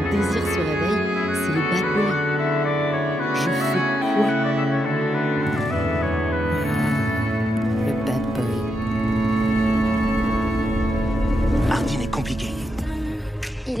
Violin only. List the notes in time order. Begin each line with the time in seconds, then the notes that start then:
Already playing: G#4
1.56 F#4
2.38 E4
3.20 F#4
4.01 E4
4.85 D4
5.72 B3
6.64 C#4
7.64 B3
8.00 C#4
8.36 G#4
8.74 C#5